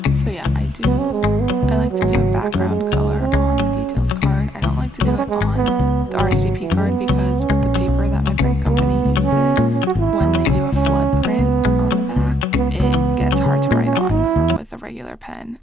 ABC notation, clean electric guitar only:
X:1
M:4/4
L:1/16
Q:"Swing 16ths" 1/4=115
K:C#dor
V:1 name="Clean electric guitar" clef=bass
C,2 z E,2 z F,2 z G,2 F,2 z2 G, | C,2 z E,2 z F,2 z G,2 F,2 z2 F, | C,2 z E,2 z F,2 z G,2 F,2 z2 F, | C,2 z E,2 z F,2 z G,2 F,2 z2 F, |
C,2 z E,2 z F,2 z G,2 F,2 z2 F, | C,2 z E,2 z F,2 z G,2 F,2 z2 F, | C,2 z E,2 z F,2 z G,2 F,2 z2 F, |]